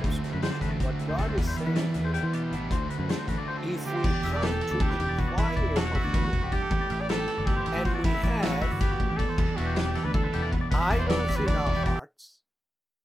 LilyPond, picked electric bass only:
\new Staff \with { instrumentName = "Picked electric bass" } { \clef bass \time 7/8 \key e \minor \tempo 4 = 157 d,8 r16 fis,8 r16 a,,8 r8. d,8. | e,8 r16 e8. e,8. e8. a,,8 | d,8 r16 fis,8 r16 a,,16 r4. r16 | e,,16 r16 e,,4~ e,,16 d,8. e,,16 e,,8 r16 |
e,,16 r16 e,,4~ e,,16 d,8. e,,16 e,,8 r16 | a,,16 r16 a,,4~ a,,16 g,,8. a,,16 a,,8 r16 | a,,16 r16 a,,4~ a,,16 g,,8. a,,16 a,,8 r16 | e,,16 r16 e,,4~ e,,16 d,8. e,,16 e,,8 r16 |
e,,16 r16 e,,4~ e,,16 d,8. e,,16 e,,8 r16 | }